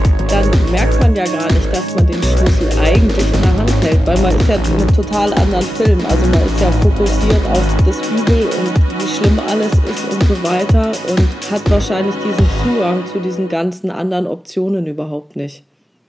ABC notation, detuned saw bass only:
X:1
M:4/4
L:1/16
Q:"Swing 16ths" 1/4=124
K:G#phr
V:1 name="Detuned saw bass" clef=bass
G,,, z12 z3 | z8 z3 G,,,4 z | G,,, G,,,3 A,,,4 z4 G,,,2 z2 | z2 B,,,2 A,,,4 G,,,3 G,,,2 G,,, G,,,2 |
z16 | z16 | G,,, z4 z G,,,2 z8 |]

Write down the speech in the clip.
dann merkt man ja gar nicht, dass man den Schlüssel eigentlich in der Hand hält, weil man ist ja in einem total anderen Film. Also man ist ja fokussiert auf das Übel und wie schlimm alles ist und so weiter und hat wahrscheinlich diesen Zugang zu diesen ganzen anderen Optionen überhaupt nicht.